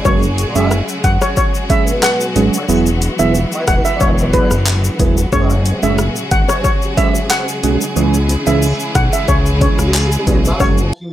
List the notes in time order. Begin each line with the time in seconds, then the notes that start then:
Already playing: C#3 G#3 G#4
0.05 F#1 F#3 G#3 C#4 F#4 G#4 C#5, kick, shaker
0.23 shaker
0.38 closed hi-hat, shaker
0.55 F#1 F#3 G#3 C#4 G#4 E5, shaker
0.71 cross-stick, shaker
0.88 shaker
1.04 F#1 F#5, kick, closed hi-hat, shaker
1.22 C#5, cross-stick, shaker
1.37 C#5, kick, shaker
1.54 shaker
1.70 F#3 G#3 C#4 G#4 E5, kick, closed hi-hat, shaker
1.87 shaker
2.03 F#5, cross-stick, clap, shaker
2.21 shaker
2.36 G#1 F#3 G#3 C#4 G#4, closed hi-hat, shaker
2.54 shaker
2.68 E1 E3 F#3 B3 E4 G#4, shaker
2.86 shaker
3.02 closed hi-hat, shaker
3.19 E1 F#3 B3 E4 G#4 E5, shaker
3.35 shaker
3.52 shaker
3.68 E1 F#5, kick, cross-stick, closed hi-hat, shaker
3.85 E5, shaker
4.00 E1 C#5, kick, shaker
4.18 shaker
4.33 F#3 B3 E4 G#4 B4, kick, closed hi-hat, shaker
4.51 F#1, cross-stick, shaker
4.66 clap, shaker
4.84 shaker
4.99 E1 F#3 B3 E4 G#4, kick, closed hi-hat, shaker
5.17 shaker
5.32 F#1 C#3 F#3 G#3 C#4 F#4 G#4 C#5, kick, shaker
5.50 shaker
5.66 closed hi-hat, shaker
5.83 F#1 F#3 G#3 C#4 G#4 E5, shaker
5.98 cross-stick, shaker
6.16 shaker
6.31 G#1 F#5, kick, closed hi-hat, shaker
6.49 C#5, cross-stick, shaker
6.64 C#5, kick, shaker
6.82 shaker
6.97 F#3 G#3 C#4 G#4 E5, kick, closed hi-hat, shaker
7.15 shaker
7.30 F#5, cross-stick, clap, shaker
7.48 shaker
7.63 B1 F#3 G#3 C#4 G#4, closed hi-hat, shaker
7.81 shaker
7.96 C#2 E3 G#3 C#4 E4 G#4, shaker
8.14 shaker
8.29 closed hi-hat, shaker
8.47 C#2 E3 G#3 C#4 G#4 E5, shaker
8.62 shaker
8.80 shaker
8.95 B1 F#5, kick, cross-stick, closed hi-hat, shaker
9.13 E5, shaker
9.28 C#2 C#5, kick, shaker
9.46 shaker
9.61 E3 G#3 C#4 G#4 C#5, kick, closed hi-hat, shaker
9.79 C#2, cross-stick, shaker
9.94 clap, shaker
10.12 shaker
10.27 B1 E3 G#3 C#4 G#4, kick, closed hi-hat, shaker
10.45 shaker
10.60 F#1 F#3 G#3 C#4 F#4 G#4 C#5, kick, shaker
10.78 shaker